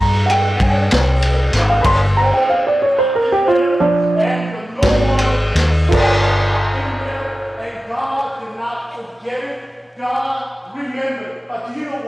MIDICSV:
0, 0, Header, 1, 4, 480
1, 0, Start_track
1, 0, Key_signature, -2, "minor"
1, 0, Tempo, 624350
1, 1418, Time_signature, 12, 3, 24, 8
1, 1907, Tempo, 665927
1, 3347, Tempo, 722892
1, 4307, Tempo, 751880
1, 8162, End_track
2, 0, Start_track
2, 0, Title_t, "Upright piano"
2, 0, Program_c, 0, 0
2, 0, Note_on_c, 0, 82, 80
2, 199, Note_on_c, 0, 78, 63
2, 217, Note_off_c, 0, 82, 0
2, 227, Note_off_c, 0, 78, 0
2, 232, Note_on_c, 0, 79, 83
2, 1270, Note_off_c, 0, 79, 0
2, 1303, Note_on_c, 0, 77, 75
2, 1394, Note_on_c, 0, 83, 63
2, 1422, Note_off_c, 0, 83, 0
2, 1425, Note_on_c, 0, 84, 96
2, 1535, Note_off_c, 0, 77, 0
2, 1657, Note_off_c, 0, 84, 0
2, 1668, Note_on_c, 0, 82, 74
2, 1778, Note_off_c, 0, 82, 0
2, 1795, Note_on_c, 0, 79, 75
2, 1903, Note_off_c, 0, 79, 0
2, 1919, Note_on_c, 0, 77, 73
2, 2020, Note_off_c, 0, 77, 0
2, 2043, Note_on_c, 0, 74, 74
2, 2141, Note_off_c, 0, 74, 0
2, 2153, Note_on_c, 0, 73, 72
2, 2255, Note_off_c, 0, 73, 0
2, 2270, Note_on_c, 0, 72, 79
2, 2373, Note_off_c, 0, 72, 0
2, 2393, Note_on_c, 0, 70, 77
2, 2494, Note_off_c, 0, 70, 0
2, 2515, Note_on_c, 0, 67, 89
2, 2615, Note_off_c, 0, 67, 0
2, 2626, Note_on_c, 0, 65, 79
2, 2853, Note_off_c, 0, 65, 0
2, 2859, Note_on_c, 0, 53, 74
2, 2860, Note_on_c, 0, 62, 90
2, 3320, Note_off_c, 0, 53, 0
2, 3335, Note_off_c, 0, 62, 0
2, 3575, Note_on_c, 0, 58, 52
2, 3576, Note_on_c, 0, 60, 47
2, 3583, Note_on_c, 0, 66, 56
2, 3894, Note_off_c, 0, 58, 0
2, 3894, Note_off_c, 0, 60, 0
2, 3898, Note_off_c, 0, 66, 0
2, 4283, Note_on_c, 0, 65, 64
2, 4296, Note_on_c, 0, 69, 64
2, 4305, Note_on_c, 0, 70, 66
2, 4317, Note_on_c, 0, 74, 74
2, 7038, Note_off_c, 0, 65, 0
2, 7050, Note_off_c, 0, 69, 0
2, 7059, Note_off_c, 0, 70, 0
2, 7071, Note_off_c, 0, 74, 0
2, 8162, End_track
3, 0, Start_track
3, 0, Title_t, "Fingered electric bass"
3, 0, Program_c, 1, 33
3, 0, Note_on_c, 1, 43, 96
3, 430, Note_off_c, 1, 43, 0
3, 460, Note_on_c, 1, 43, 84
3, 679, Note_off_c, 1, 43, 0
3, 710, Note_on_c, 1, 36, 99
3, 1152, Note_off_c, 1, 36, 0
3, 1180, Note_on_c, 1, 32, 96
3, 1400, Note_off_c, 1, 32, 0
3, 1419, Note_on_c, 1, 31, 99
3, 1777, Note_off_c, 1, 31, 0
3, 3578, Note_on_c, 1, 32, 100
3, 4031, Note_off_c, 1, 32, 0
3, 4061, Note_on_c, 1, 39, 98
3, 4287, Note_off_c, 1, 39, 0
3, 4307, Note_on_c, 1, 31, 91
3, 7060, Note_off_c, 1, 31, 0
3, 8162, End_track
4, 0, Start_track
4, 0, Title_t, "Drums"
4, 227, Note_on_c, 9, 51, 60
4, 304, Note_off_c, 9, 51, 0
4, 462, Note_on_c, 9, 36, 73
4, 464, Note_on_c, 9, 51, 57
4, 539, Note_off_c, 9, 36, 0
4, 541, Note_off_c, 9, 51, 0
4, 699, Note_on_c, 9, 51, 77
4, 710, Note_on_c, 9, 38, 115
4, 776, Note_off_c, 9, 51, 0
4, 787, Note_off_c, 9, 38, 0
4, 940, Note_on_c, 9, 51, 60
4, 1017, Note_off_c, 9, 51, 0
4, 1176, Note_on_c, 9, 51, 51
4, 1187, Note_on_c, 9, 38, 32
4, 1253, Note_off_c, 9, 51, 0
4, 1264, Note_off_c, 9, 38, 0
4, 1419, Note_on_c, 9, 36, 124
4, 1419, Note_on_c, 9, 49, 85
4, 1419, Note_on_c, 9, 51, 80
4, 1495, Note_off_c, 9, 49, 0
4, 1495, Note_off_c, 9, 51, 0
4, 1496, Note_off_c, 9, 36, 0
4, 3577, Note_on_c, 9, 51, 90
4, 3579, Note_on_c, 9, 36, 97
4, 3586, Note_on_c, 9, 38, 115
4, 3643, Note_off_c, 9, 51, 0
4, 3645, Note_off_c, 9, 36, 0
4, 3653, Note_off_c, 9, 38, 0
4, 3816, Note_on_c, 9, 51, 64
4, 3883, Note_off_c, 9, 51, 0
4, 4063, Note_on_c, 9, 51, 63
4, 4072, Note_on_c, 9, 38, 33
4, 4129, Note_off_c, 9, 51, 0
4, 4139, Note_off_c, 9, 38, 0
4, 4307, Note_on_c, 9, 36, 98
4, 4308, Note_on_c, 9, 49, 92
4, 4370, Note_off_c, 9, 36, 0
4, 4372, Note_off_c, 9, 49, 0
4, 8162, End_track
0, 0, End_of_file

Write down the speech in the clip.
the animals that God has called are in there, and the Noah and his family are in there, and God did not forget it. God remembered. But do you know